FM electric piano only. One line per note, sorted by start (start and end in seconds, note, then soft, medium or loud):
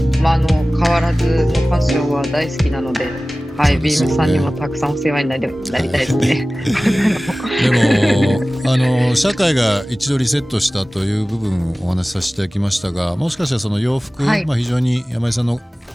0.00 1.84 A#2 medium
0.00 1.85 C4 medium
0.00 1.85 D4 medium
0.00 1.86 D#4 medium
0.00 1.18 A#4 medium
1.20 1.37 F4 medium
1.20 1.36 A4 medium
1.38 1.54 G4 medium
1.38 1.54 A#4 medium
1.55 1.71 A4 medium
1.55 1.71 C5 medium
1.73 2.06 C5 soft
1.73 2.06 D#5 medium
1.88 3.95 C3 medium
1.88 3.95 C4 medium
1.88 3.96 D4 medium
1.88 3.97 F4 medium
1.92 3.97 G4 medium
1.92 1.98 G#4 medium
2.00 4.01 A4 medium
3.98 6.05 C3 medium
3.98 6.06 C4 medium
3.98 6.06 D#4 medium
3.98 6.07 F4 medium
4.03 6.08 G4 medium
4.03 4.08 A4 medium
4.10 6.11 A#4 medium
6.08 8.14 C3 medium
6.08 8.16 C4 medium
6.08 8.17 D#4 medium
6.13 7.49 F4 medium
6.13 7.49 G#4 medium
7.51 7.68 F4 soft
7.51 7.67 G#4 medium
7.69 7.85 G#4 soft
7.69 7.85 C5 medium
7.86 8.03 G4 soft
7.86 8.02 A#4 medium
8.04 8.37 F4 soft
8.04 8.37 G#4 soft
8.15 12.84 C3 medium
8.15 12.87 C4 medium
8.21 12.90 D4 medium
8.21 12.93 D#4 medium
8.27 12.96 A#4 medium